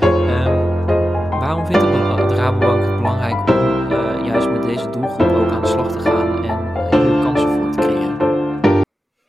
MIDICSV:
0, 0, Header, 1, 2, 480
1, 0, Start_track
1, 0, Tempo, 430416
1, 33, Time_signature, 4, 2, 24, 8
1, 9854, End_track
2, 0, Start_track
2, 0, Title_t, "Upright piano"
2, 0, Program_c, 0, 0
2, 22, Note_on_c, 0, 41, 65
2, 22, Note_on_c, 0, 65, 97
2, 22, Note_on_c, 0, 68, 104
2, 26, Note_on_c, 0, 29, 71
2, 27, Note_on_c, 0, 72, 92
2, 29, Note_on_c, 0, 73, 119
2, 389, Note_off_c, 0, 65, 0
2, 389, Note_off_c, 0, 68, 0
2, 392, Note_off_c, 0, 72, 0
2, 393, Note_off_c, 0, 73, 0
2, 503, Note_on_c, 0, 65, 78
2, 509, Note_on_c, 0, 68, 74
2, 511, Note_on_c, 0, 75, 95
2, 512, Note_on_c, 0, 72, 66
2, 870, Note_off_c, 0, 65, 0
2, 873, Note_off_c, 0, 68, 0
2, 874, Note_off_c, 0, 75, 0
2, 875, Note_off_c, 0, 72, 0
2, 981, Note_on_c, 0, 68, 81
2, 982, Note_on_c, 0, 65, 80
2, 982, Note_on_c, 0, 72, 74
2, 990, Note_on_c, 0, 75, 96
2, 1269, Note_off_c, 0, 75, 0
2, 1277, Note_on_c, 0, 80, 60
2, 1286, Note_on_c, 0, 75, 52
2, 1349, Note_off_c, 0, 68, 0
2, 1350, Note_off_c, 0, 65, 0
2, 1350, Note_off_c, 0, 72, 0
2, 1460, Note_off_c, 0, 80, 0
2, 1465, Note_off_c, 0, 75, 0
2, 1473, Note_on_c, 0, 84, 66
2, 1479, Note_on_c, 0, 79, 66
2, 1754, Note_off_c, 0, 84, 0
2, 1758, Note_off_c, 0, 79, 0
2, 1761, Note_on_c, 0, 80, 62
2, 1768, Note_on_c, 0, 75, 52
2, 1907, Note_off_c, 0, 41, 0
2, 1909, Note_off_c, 0, 29, 0
2, 1939, Note_on_c, 0, 65, 120
2, 1943, Note_on_c, 0, 31, 79
2, 1944, Note_on_c, 0, 43, 78
2, 1944, Note_on_c, 0, 67, 98
2, 1945, Note_on_c, 0, 71, 99
2, 1946, Note_on_c, 0, 74, 127
2, 2223, Note_off_c, 0, 80, 0
2, 2226, Note_off_c, 0, 75, 0
2, 2310, Note_off_c, 0, 65, 0
2, 2312, Note_off_c, 0, 67, 0
2, 2312, Note_off_c, 0, 71, 0
2, 2313, Note_off_c, 0, 74, 0
2, 2423, Note_on_c, 0, 71, 64
2, 2425, Note_on_c, 0, 65, 80
2, 2428, Note_on_c, 0, 67, 72
2, 2430, Note_on_c, 0, 74, 90
2, 2792, Note_off_c, 0, 71, 0
2, 2793, Note_off_c, 0, 65, 0
2, 2794, Note_off_c, 0, 67, 0
2, 2795, Note_off_c, 0, 74, 0
2, 2908, Note_on_c, 0, 65, 81
2, 2914, Note_on_c, 0, 67, 74
2, 2915, Note_on_c, 0, 71, 79
2, 2919, Note_on_c, 0, 74, 100
2, 3274, Note_off_c, 0, 65, 0
2, 3277, Note_off_c, 0, 67, 0
2, 3278, Note_off_c, 0, 71, 0
2, 3280, Note_off_c, 0, 74, 0
2, 3399, Note_on_c, 0, 81, 63
2, 3405, Note_on_c, 0, 76, 57
2, 3679, Note_off_c, 0, 81, 0
2, 3682, Note_off_c, 0, 76, 0
2, 3695, Note_on_c, 0, 77, 59
2, 3696, Note_on_c, 0, 83, 70
2, 3828, Note_off_c, 0, 31, 0
2, 3828, Note_off_c, 0, 43, 0
2, 3874, Note_on_c, 0, 64, 114
2, 3879, Note_on_c, 0, 67, 91
2, 3880, Note_on_c, 0, 48, 75
2, 3881, Note_on_c, 0, 36, 72
2, 3882, Note_on_c, 0, 70, 92
2, 3884, Note_on_c, 0, 72, 122
2, 4151, Note_off_c, 0, 77, 0
2, 4151, Note_off_c, 0, 83, 0
2, 4238, Note_off_c, 0, 64, 0
2, 4240, Note_off_c, 0, 67, 0
2, 4242, Note_off_c, 0, 70, 0
2, 4243, Note_off_c, 0, 72, 0
2, 4352, Note_on_c, 0, 64, 84
2, 4358, Note_on_c, 0, 67, 74
2, 4358, Note_on_c, 0, 70, 70
2, 4362, Note_on_c, 0, 74, 78
2, 4717, Note_off_c, 0, 64, 0
2, 4720, Note_off_c, 0, 67, 0
2, 4720, Note_off_c, 0, 70, 0
2, 4722, Note_off_c, 0, 74, 0
2, 4836, Note_on_c, 0, 64, 81
2, 4837, Note_on_c, 0, 67, 74
2, 4841, Note_on_c, 0, 70, 71
2, 4846, Note_on_c, 0, 74, 91
2, 5198, Note_off_c, 0, 64, 0
2, 5199, Note_off_c, 0, 67, 0
2, 5201, Note_off_c, 0, 70, 0
2, 5203, Note_off_c, 0, 74, 0
2, 5313, Note_on_c, 0, 76, 61
2, 5317, Note_on_c, 0, 70, 51
2, 5596, Note_off_c, 0, 76, 0
2, 5598, Note_off_c, 0, 70, 0
2, 5608, Note_on_c, 0, 79, 68
2, 5615, Note_on_c, 0, 74, 56
2, 5755, Note_off_c, 0, 48, 0
2, 5756, Note_off_c, 0, 36, 0
2, 5794, Note_on_c, 0, 64, 101
2, 5796, Note_on_c, 0, 65, 94
2, 5800, Note_on_c, 0, 29, 75
2, 5800, Note_on_c, 0, 69, 85
2, 5803, Note_on_c, 0, 41, 71
2, 5804, Note_on_c, 0, 72, 103
2, 6067, Note_off_c, 0, 79, 0
2, 6071, Note_off_c, 0, 74, 0
2, 6157, Note_off_c, 0, 64, 0
2, 6159, Note_off_c, 0, 65, 0
2, 6160, Note_off_c, 0, 69, 0
2, 6162, Note_off_c, 0, 72, 0
2, 6275, Note_on_c, 0, 65, 65
2, 6276, Note_on_c, 0, 64, 78
2, 6278, Note_on_c, 0, 69, 70
2, 6281, Note_on_c, 0, 72, 87
2, 6638, Note_off_c, 0, 64, 0
2, 6638, Note_off_c, 0, 65, 0
2, 6639, Note_off_c, 0, 69, 0
2, 6641, Note_off_c, 0, 72, 0
2, 6749, Note_on_c, 0, 64, 80
2, 6756, Note_on_c, 0, 69, 77
2, 6756, Note_on_c, 0, 74, 94
2, 6759, Note_on_c, 0, 65, 83
2, 7114, Note_off_c, 0, 64, 0
2, 7118, Note_off_c, 0, 69, 0
2, 7118, Note_off_c, 0, 74, 0
2, 7119, Note_off_c, 0, 65, 0
2, 7241, Note_on_c, 0, 81, 63
2, 7249, Note_on_c, 0, 76, 60
2, 7519, Note_off_c, 0, 81, 0
2, 7523, Note_off_c, 0, 76, 0
2, 7535, Note_on_c, 0, 77, 67
2, 7545, Note_on_c, 0, 72, 58
2, 7674, Note_off_c, 0, 29, 0
2, 7675, Note_off_c, 0, 41, 0
2, 7712, Note_off_c, 0, 72, 0
2, 7720, Note_on_c, 0, 65, 103
2, 7722, Note_on_c, 0, 62, 114
2, 7724, Note_on_c, 0, 38, 74
2, 7726, Note_on_c, 0, 69, 97
2, 7727, Note_on_c, 0, 50, 75
2, 7729, Note_on_c, 0, 72, 121
2, 7989, Note_off_c, 0, 77, 0
2, 8079, Note_off_c, 0, 65, 0
2, 8080, Note_off_c, 0, 62, 0
2, 8082, Note_off_c, 0, 69, 0
2, 8083, Note_off_c, 0, 72, 0
2, 8193, Note_on_c, 0, 62, 77
2, 8195, Note_on_c, 0, 65, 63
2, 8198, Note_on_c, 0, 69, 74
2, 8200, Note_on_c, 0, 74, 91
2, 8555, Note_off_c, 0, 62, 0
2, 8556, Note_off_c, 0, 65, 0
2, 8557, Note_off_c, 0, 69, 0
2, 8559, Note_off_c, 0, 74, 0
2, 8675, Note_on_c, 0, 62, 93
2, 8675, Note_on_c, 0, 65, 83
2, 8680, Note_on_c, 0, 69, 75
2, 8680, Note_on_c, 0, 72, 92
2, 9036, Note_off_c, 0, 62, 0
2, 9036, Note_off_c, 0, 65, 0
2, 9038, Note_off_c, 0, 69, 0
2, 9038, Note_off_c, 0, 72, 0
2, 9144, Note_on_c, 0, 62, 90
2, 9150, Note_on_c, 0, 72, 91
2, 9151, Note_on_c, 0, 65, 75
2, 9151, Note_on_c, 0, 69, 77
2, 9510, Note_off_c, 0, 62, 0
2, 9513, Note_off_c, 0, 65, 0
2, 9513, Note_off_c, 0, 69, 0
2, 9513, Note_off_c, 0, 72, 0
2, 9593, Note_off_c, 0, 38, 0
2, 9594, Note_off_c, 0, 50, 0
2, 9632, Note_on_c, 0, 62, 109
2, 9633, Note_on_c, 0, 43, 74
2, 9633, Note_on_c, 0, 65, 103
2, 9634, Note_on_c, 0, 31, 76
2, 9638, Note_on_c, 0, 67, 111
2, 9639, Note_on_c, 0, 70, 117
2, 9854, Note_off_c, 0, 31, 0
2, 9854, Note_off_c, 0, 43, 0
2, 9854, Note_off_c, 0, 62, 0
2, 9854, Note_off_c, 0, 65, 0
2, 9854, Note_off_c, 0, 67, 0
2, 9854, Note_off_c, 0, 70, 0
2, 9854, End_track
0, 0, End_of_file